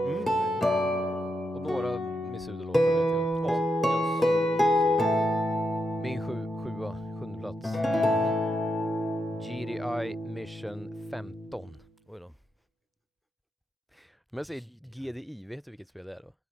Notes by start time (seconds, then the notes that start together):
Already playing: F#2 F#4 B4
0.26 A4
0.61 F#2 D5
1.68 F#4
2.74 E3 B4
3.48 G#4
3.83 C#5
4.22 B4
4.59 G#4
4.98 A2 A4
7.64 A2
7.74 E3
7.84 C#4
7.94 E4
8.03 A4